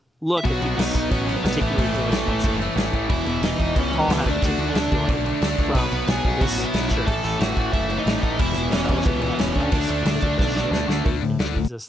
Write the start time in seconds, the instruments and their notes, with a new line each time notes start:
0.37 lead electric guitar E5
0.44 picked electric bass B1, overdriven electric guitar B2 F#3 B3, lead electric guitar F#4 F#5, kick, crash
0.61 picked electric bass B1, overdriven electric guitar B2 F#3 B3, crash
0.77 picked electric bass B1, overdriven electric guitar B2 F#3 B3, lead electric guitar D#4 D#5, snare, crash
0.93 picked electric bass B1, overdriven electric guitar B2 F#3 B3, kick, crash
1.10 picked electric bass A1, overdriven electric guitar B2 F#3 B3, lead electric guitar C#4 C#5, kick, crash
1.26 overdriven electric guitar B2 F#3 B3, crash
1.36 lead electric guitar B3 B4
1.44 picked electric bass B1, overdriven electric guitar B2 F#3 B3, snare, crash
1.60 picked electric bass A1, overdriven electric guitar A2 E3 A3, lead electric guitar B3 B4, kick, crash
1.77 picked electric bass A1, overdriven electric guitar A2 E3 A3, lead electric guitar A3 A4, kick, crash
1.93 picked electric bass A1, overdriven electric guitar A2 E3 A3, lead electric guitar A3 A4, crash
2.10 picked electric bass A1, overdriven electric guitar A2 E3 A3, snare, crash
2.27 picked electric bass A1, overdriven electric guitar A2 E3 A3, kick, crash
2.42 picked electric bass F#1, overdriven electric guitar A2 E3 A3, kick, crash
2.60 overdriven electric guitar A2 E3 A3, crash
2.76 picked electric bass A1, overdriven electric guitar A2 E3 A3, snare, crash
2.93 picked electric bass A1, overdriven electric guitar A2 E3 A3, kick, crash
3.09 picked electric bass E1, overdriven electric guitar E2 B2 E3, lead electric guitar E4 E5, kick, crash
3.25 picked electric bass E1, overdriven electric guitar E2 B2 E3, crash
3.40 picked electric bass E1, overdriven electric guitar E2, lead electric guitar D#4 D#5, snare, crash
3.44 overdriven electric guitar B2 E3
3.59 picked electric bass E1, overdriven electric guitar E2 B2 E3, kick, crash
3.75 picked electric bass C#2, overdriven electric guitar E2 B2 E3, lead electric guitar C#4, kick, crash
3.80 lead electric guitar C#5
3.93 overdriven electric guitar E2 B2 E3, crash
4.01 lead electric guitar B3 B4
4.08 picked electric bass C#2, overdriven electric guitar E2 B2 E3, snare, crash
4.25 picked electric bass D2, overdriven electric guitar D3 A3 D4, lead electric guitar D4, kick, crash
4.31 lead electric guitar D5
4.42 picked electric bass D2, overdriven electric guitar D3 A3 D4, lead electric guitar F#4, kick, crash
4.46 lead electric guitar F#5
4.58 picked electric bass D2, overdriven electric guitar D3 A3 D4, crash
4.69 lead electric guitar D4 D5
4.75 picked electric bass D2, overdriven electric guitar D3 A3 D4, lead electric guitar D4 D5, snare, crash
4.91 picked electric bass D2, overdriven electric guitar D3 A3 D4, kick, crash
5.08 picked electric bass B1, overdriven electric guitar D3 A3 D4, kick, crash
5.24 overdriven electric guitar D3 A3 D4, crash
5.41 picked electric bass D2, overdriven electric guitar D3 A3 D4, snare, crash
5.57 picked electric bass C#2, overdriven electric guitar D3 A3 D4, kick, crash
5.74 picked electric bass B1, overdriven electric guitar B2 F#3 B3, lead electric guitar B4 B5, kick, crash
5.91 picked electric bass B1, overdriven electric guitar B2 F#3 B3, crash
6.07 picked electric bass B1, overdriven electric guitar B2 F#3 B3, lead electric guitar G#4 G#5, snare, crash
6.24 picked electric bass B1, overdriven electric guitar B2 F#3 B3, kick, crash
6.41 picked electric bass A1, overdriven electric guitar B2 F#3 B3, lead electric guitar F#4 F#5, kick, crash
6.57 overdriven electric guitar B2 F#3 B3, crash
6.64 lead electric guitar E4 E5
6.74 picked electric bass B1, overdriven electric guitar B2 F#3 B3, snare, crash
6.89 picked electric bass A1, overdriven electric guitar A2 E3 A3, lead electric guitar E4 E5, kick, crash
7.06 picked electric bass A1, overdriven electric guitar A2 E3 A3, lead electric guitar A4 A5, kick, crash
7.23 picked electric bass A1, overdriven electric guitar A2 E3 A3, crash
7.39 picked electric bass A1, overdriven electric guitar A2 E3 A3, lead electric guitar F#4 F#5, snare, crash
7.56 picked electric bass A1, overdriven electric guitar A2 E3 A3, kick, crash
7.73 picked electric bass F#1, overdriven electric guitar A2 E3 A3, lead electric guitar E4 E5, kick, crash
7.90 overdriven electric guitar A2 E3 A3, crash
7.98 lead electric guitar D#4 D#5
8.06 picked electric bass A1, overdriven electric guitar A2 E3 A3, snare, crash
8.22 picked electric bass A1, overdriven electric guitar A2 E3 A3, lead electric guitar D#4 D#5, kick, crash
8.38 picked electric bass E1, overdriven electric guitar E2 B2 E3, lead electric guitar E4 E5, kick, crash
8.56 picked electric bass E1, overdriven electric guitar E2 B2 E3, crash
8.72 picked electric bass E1, overdriven electric guitar E2 B2 E3, lead electric guitar C#4 C#5, snare, crash
8.88 picked electric bass E1, overdriven electric guitar E2 B2 E3, kick, crash
9.05 picked electric bass C#2, overdriven electric guitar E2 B2 E3, lead electric guitar B3 B4, kick, crash
9.21 overdriven electric guitar E2 B2 E3, crash
9.39 picked electric bass E1, overdriven electric guitar E2 B2 E3, lead electric guitar C#4 C#5, snare, crash
9.53 picked electric bass D2, overdriven electric guitar D3 A3 D4, kick, crash
9.57 overdriven electric guitar A3 D4
9.72 picked electric bass D2, overdriven electric guitar D3 A3 D4, lead electric guitar D4 D5, kick, crash
9.89 picked electric bass D2, overdriven electric guitar D3 A3 D4, crash
10.05 picked electric bass D2, overdriven electric guitar D3 A3 D4, snare, crash
10.22 picked electric bass D2, overdriven electric guitar D3 A3 D4, kick, crash
10.38 picked electric bass B1, overdriven electric guitar D3 A3 D4, kick, snare
10.55 overdriven electric guitar D3 A3 D4, snare
10.71 picked electric bass D2, overdriven electric guitar D3 A3 D4, snare
10.87 picked electric bass D2, overdriven electric guitar D3 A3 D4, snare
11.04 picked electric bass D2, overdriven electric guitar D3 A3 D4, kick, open hi-hat
11.21 picked electric bass A2, overdriven electric guitar D3 A3
11.39 picked electric bass D2, overdriven electric guitar D3 A3 D4, snare, open hi-hat
11.56 overdriven electric guitar D3 A3, kick
11.65 kick